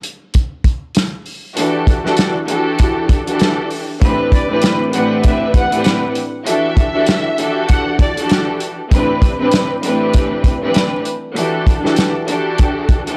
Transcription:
0.03 closed hi-hat medium
0.34 kick medium
0.34 closed hi-hat medium
0.64 kick loud
0.64 closed hi-hat medium
0.95 snare loud
0.95 closed hi-hat medium
1.26 open hi-hat soft
1.55 2.00 E3 loud
1.55 2.00 D4 medium
1.55 2.00 F#4 medium
1.55 2.00 G4 medium
1.55 2.00 A4 loud
1.55 closed hi-hat loud
1.87 kick loud
1.87 closed hi-hat medium
2.03 2.32 E3 loud
2.03 2.32 D4 loud
2.03 2.32 F#4 loud
2.03 2.32 G4 medium
2.03 2.32 A4 loud
2.03 snare soft
2.17 snare loud
2.17 closed hi-hat loud
2.47 3.20 E3 medium
2.47 3.20 D4 medium
2.47 3.20 F#4 loud
2.47 3.20 G4 loud
2.47 3.20 A4 loud
2.47 closed hi-hat medium
2.79 kick medium
2.79 closed hi-hat medium
3.09 kick medium
3.09 closed hi-hat medium
3.27 3.83 E3 loud
3.27 3.83 D4 medium
3.27 3.83 F#4 medium
3.27 3.83 G4 medium
3.27 3.83 A4 loud
3.27 closed hi-hat medium
3.39 snare loud
3.39 closed hi-hat medium
3.70 open hi-hat medium
4.02 4.45 A2 loud
4.02 4.45 E3 medium
4.02 4.46 C4 medium
4.02 4.46 D4 medium
4.02 4.46 G4 medium
4.02 4.46 B4 loud
4.02 kick loud
4.02 closed hi-hat loud
4.32 4.60 D5 medium
4.32 kick loud
4.32 closed hi-hat medium
4.50 4.77 A2 loud
4.50 4.77 E3 medium
4.50 4.78 C4 medium
4.50 4.78 D4 medium
4.50 4.78 G4 medium
4.50 4.78 B4 loud
4.62 snare loud
4.62 closed hi-hat loud
4.93 5.65 A2 loud
4.93 5.65 E3 loud
4.93 5.65 C4 medium
4.93 5.65 D4 loud
4.93 5.65 G4 medium
4.93 5.65 B4 loud
4.93 5.09 F#5 medium
4.93 closed hi-hat medium
5.23 5.51 E5 medium
5.23 kick medium
5.23 closed hi-hat loud
5.54 5.83 F#5 medium
5.54 kick medium
5.54 closed hi-hat medium
5.71 6.12 A2 loud
5.71 6.12 E3 loud
5.71 6.12 C4 medium
5.71 6.12 D4 loud
5.71 6.13 G4 loud
5.71 6.13 B4 loud
5.71 closed hi-hat medium
5.84 snare loud
5.84 closed hi-hat medium
6.15 closed hi-hat medium
6.45 6.89 E3 loud
6.45 6.90 D4 medium
6.45 6.90 F#4 medium
6.45 6.90 G4 medium
6.45 6.90 A4 loud
6.45 7.64 E5 loud
6.45 closed hi-hat loud
6.77 kick loud
6.77 closed hi-hat medium
6.93 7.22 E3 loud
6.93 7.22 D4 loud
6.93 7.22 F#4 loud
6.93 7.22 G4 medium
6.93 7.22 A4 loud
7.07 snare loud
7.07 closed hi-hat medium
7.37 8.09 E3 loud
7.37 8.09 D4 medium
7.37 8.10 F#4 loud
7.37 8.10 G4 medium
7.37 8.10 A4 loud
7.37 closed hi-hat medium
7.69 7.96 F#5 loud
7.69 kick medium
7.69 closed hi-hat loud
7.99 8.27 D5 medium
7.99 kick medium
7.99 closed hi-hat medium
8.17 8.73 E3 loud
8.17 8.73 D4 medium
8.17 8.73 F#4 medium
8.17 8.73 G4 medium
8.17 8.73 A4 loud
8.17 closed hi-hat medium
8.29 snare loud
8.29 closed hi-hat medium
8.60 closed hi-hat medium
8.91 9.35 A2 loud
8.91 9.35 E3 medium
8.91 9.35 C4 medium
8.91 9.36 D4 medium
8.91 9.36 G4 medium
8.91 9.36 B4 loud
8.91 kick loud
8.91 closed hi-hat loud
9.22 kick loud
9.22 closed hi-hat medium
9.39 9.67 A2 loud
9.39 9.67 E3 loud
9.39 9.67 C4 medium
9.39 9.68 D4 medium
9.39 9.68 G4 medium
9.39 9.68 B4 loud
9.51 snare loud
9.51 closed hi-hat loud
9.83 10.55 A2 loud
9.83 10.55 E3 loud
9.83 10.55 C4 medium
9.83 10.55 D4 loud
9.83 10.55 G4 medium
9.83 10.55 B4 loud
9.83 closed hi-hat medium
10.13 kick medium
10.13 closed hi-hat medium
10.44 kick medium
10.44 closed hi-hat medium
10.61 11.02 A2 loud
10.61 11.02 E3 loud
10.61 11.02 C4 loud
10.61 11.02 D4 loud
10.61 11.02 G4 medium
10.61 11.02 B4 loud
10.74 snare loud
10.74 closed hi-hat medium
11.05 closed hi-hat medium
11.35 11.79 E3 loud
11.35 11.79 D4 medium
11.35 11.80 F#4 medium
11.35 11.80 G4 medium
11.35 11.80 A4 loud
11.35 closed hi-hat loud
11.67 kick loud
11.67 closed hi-hat medium
11.83 12.11 E3 loud
11.83 12.12 D4 medium
11.83 12.12 F#4 loud
11.83 12.12 G4 medium
11.83 12.12 A4 loud
11.83 snare soft
11.96 snare loud
11.96 closed hi-hat loud
12.27 12.99 E3 medium
12.27 12.99 D4 medium
12.27 12.99 F#4 loud
12.27 12.99 G4 loud
12.27 13.00 A4 loud
12.27 closed hi-hat medium
12.58 kick medium
12.58 closed hi-hat medium
12.89 kick medium
12.89 closed hi-hat medium
13.06 13.16 E3 loud
13.06 13.16 D4 medium
13.06 13.16 F#4 medium
13.06 13.16 G4 loud
13.06 13.16 A4 loud
13.06 closed hi-hat medium

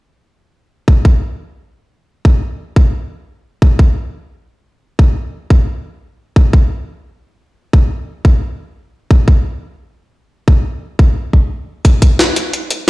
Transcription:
0.88 kick loud
1.05 kick loud
2.25 kick loud
2.76 kick loud
3.62 kick loud
3.79 kick loud
4.99 kick loud
5.50 kick loud
6.36 kick loud
6.53 kick loud
7.73 kick loud
8.25 kick loud
9.11 kick loud
9.28 kick loud
10.48 kick loud
10.99 kick loud
11.33 kick medium
11.85 kick loud
11.85 closed hi-hat medium
12.02 kick loud
12.02 closed hi-hat medium
12.19 snare loud
12.19 closed hi-hat medium
12.36 closed hi-hat medium
12.53 closed hi-hat medium
12.71 closed hi-hat medium

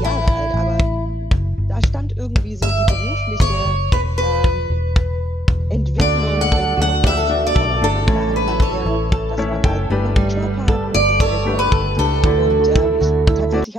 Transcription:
0.00 0.50 A1 medium
0.04 1.03 E4 medium
0.28 kick medium
0.54 1.28 A1 medium
0.80 kick loud
1.31 1.56 F#1 medium
1.31 kick loud
1.58 2.58 G1 medium
1.84 kick loud
2.36 kick medium
2.62 3.36 G1 medium
2.62 2.88 E5 medium
2.88 3.41 D5 medium
2.88 kick loud
3.40 3.64 G1 medium
3.40 3.94 C#5 medium
3.40 kick loud
3.65 3.89 F#1 medium
3.92 4.66 E1 medium
3.92 4.00 B4 medium
3.92 kick loud
4.18 5.18 B4 medium
4.44 kick medium
4.70 5.44 E1 medium
4.96 kick loud
5.48 5.72 E1 medium
5.48 kick medium
5.73 5.97 C#2 medium
5.98 6.74 D2 medium
5.98 8.08 D3 medium
5.98 6.77 A3 medium
5.98 6.78 D4 medium
5.98 6.78 F#4 medium
5.98 6.79 D5 medium
5.98 6.41 D5 medium
5.98 kick loud
6.27 6.75 F#4 medium
6.41 6.80 F#5 medium
6.52 7.03 A4 medium
6.52 kick medium
6.77 7.52 D2 medium
6.77 7.28 F#4 medium
6.82 7.04 F#5 medium
7.03 7.17 G4 medium
7.03 7.45 E5 medium
7.03 kick loud
7.17 7.54 A4 soft
7.28 7.68 A3 medium
7.28 7.69 D4 medium
7.28 8.13 F#4 medium
7.28 7.69 F#4 medium
7.28 7.69 D5 medium
7.47 7.85 D5 medium
7.55 7.80 B1 medium
7.55 8.59 A4 medium
7.55 kick loud
7.81 8.05 G1 medium
7.81 8.01 A3 medium
7.81 8.13 D4 medium
7.81 8.01 D4 medium
7.81 8.02 F#4 medium
7.81 8.36 A4 medium
7.81 8.02 D5 medium
8.07 8.82 A1 medium
8.07 9.95 A2 medium
8.07 8.86 A3 medium
8.07 8.86 C#4 medium
8.07 8.87 E4 medium
8.07 8.87 C#5 medium
8.07 kick loud
8.33 8.47 D4 medium
8.33 8.62 B4 medium
8.47 8.85 E4 soft
8.59 9.12 A4 medium
8.59 9.35 C#5 medium
8.59 kick medium
8.86 9.60 A1 medium
8.86 9.38 E4 medium
9.12 9.64 A4 medium
9.12 kick loud
9.38 9.77 A3 medium
9.38 9.77 C#4 medium
9.38 9.96 E4 medium
9.38 9.78 E4 medium
9.38 9.78 C#5 medium
9.38 9.62 E5 medium
9.64 9.88 F#1 medium
9.64 10.19 A4 medium
9.64 10.13 G5 medium
9.64 kick loud
9.90 10.90 G1 medium
9.90 10.14 G3 medium
9.90 10.73 A3 medium
9.90 10.74 D4 medium
9.90 10.74 G4 medium
9.90 10.74 B4 medium
10.16 12.24 G3 medium
10.16 kick loud
10.43 10.94 B3 medium
10.68 11.21 A4 medium
10.68 kick medium
10.94 11.68 G1 medium
10.94 11.46 B3 medium
10.94 11.18 D5 medium
11.20 11.71 A4 medium
11.20 11.60 C#5 loud
11.20 kick loud
11.45 11.85 A3 medium
11.45 12.30 B3 medium
11.45 11.85 D4 medium
11.45 11.85 G4 medium
11.45 11.86 B4 medium
11.59 11.98 B4 medium
11.72 11.96 G1 medium
11.72 12.75 A4 medium
11.72 kick loud
11.96 12.22 C#2 medium
11.96 12.17 A3 medium
11.96 12.17 D4 medium
11.96 12.78 D4 medium
11.96 12.17 G4 medium
11.96 13.64 A4 medium
11.96 12.18 B4 medium
12.23 12.98 D2 medium
12.23 13.64 D3 medium
12.23 13.02 A3 medium
12.23 13.03 E4 medium
12.23 13.03 F#4 medium
12.23 13.03 D5 medium
12.23 kick loud
12.50 13.00 F#4 medium
12.75 13.26 E4 medium
12.75 kick medium
13.00 13.64 D2 medium
13.00 13.52 F#4 medium
13.27 13.64 E4 medium
13.27 kick loud
13.52 13.64 A3 medium
13.52 13.64 E4 medium
13.52 13.64 F#4 medium
13.52 13.64 D5 medium

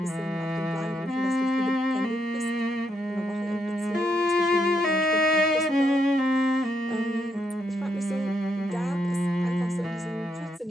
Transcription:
0.09 1.10 E3 medium
1.09 2.03 C4 medium
2.04 2.94 A#3 medium
2.94 3.93 G#3 medium
3.95 4.84 F4 medium
4.84 5.73 D#4 medium
5.72 6.17 C#4 medium
6.19 6.64 C4 medium
6.65 7.35 A#3 medium
7.35 7.59 G#3 medium
7.60 8.70 G3 medium
8.70 9.85 F3 medium
9.85 10.59 E3 soft

